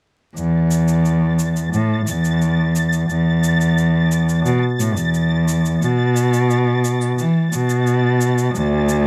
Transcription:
0.36 E2 A6, shaker
0.71 shaker
0.88 shaker
1.05 shaker
1.39 shaker
1.57 shaker
1.72 A2, shaker
2.06 E2, shaker
2.25 shaker
2.42 shaker
2.76 shaker
2.93 shaker
3.09 E2, shaker
3.44 shaker
3.61 shaker
3.78 shaker
4.12 shaker
4.29 shaker
4.45 B2, shaker
4.79 A2, shaker
4.96 E2, shaker
5.14 shaker
5.48 shaker
5.66 shaker
5.81 B2, shaker
6.17 shaker
6.34 shaker
6.50 shaker
6.85 shaker
7.02 shaker
7.18 E3, shaker
7.52 B2, shaker
7.70 shaker
7.87 shaker
8.21 shaker
8.38 shaker
8.54 D2, shaker
8.89 shaker

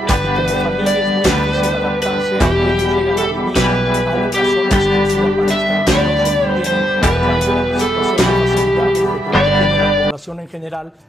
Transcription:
Already playing: G3 B3 G4 B5
0.08 G1 G2 D3 G3 B3 D4 G4 B4, kick, closed hi-hat, maracas
0.48 closed hi-hat
0.86 D5, closed hi-hat
1.24 D2 G2 D3 G3 B3 D4 G4 B4, kick, snare, closed hi-hat, maracas
1.63 closed hi-hat, maracas
2.02 B4, closed hi-hat
2.40 E1 E2 B2 E3 G3 E4 G4, kick, closed hi-hat, maracas
2.79 closed hi-hat
3.17 A4, closed hi-hat
3.55 B1 E2 B2 E3 G3 E4 G4 B4, kick, snare, closed hi-hat, maracas
3.94 closed hi-hat, maracas
4.32 G4, closed hi-hat
4.71 G1 G2 D3 G3 B3 D4 G4, kick, closed hi-hat, maracas
5.10 closed hi-hat
5.48 E5, closed hi-hat
5.87 D2 G2 D3 G3 B3 D4 G4 D5, kick, snare, closed hi-hat, maracas
6.25 closed hi-hat, maracas
6.47 C5
6.64 C5, closed hi-hat
7.02 E1 E2 B2 E3 G3 B3 E4 G4 B4, kick, closed hi-hat, maracas
7.22 maracas
7.41 closed hi-hat
7.79 A4, closed hi-hat, maracas
8.18 B1 E2 B2 E3 G3 B3 G4, snare, closed hi-hat, maracas
8.57 closed hi-hat
8.95 closed hi-hat
9.33 G1 G2 D3 G3 B3 D4 G4 D5
9.71 G3 B3 D4 G4

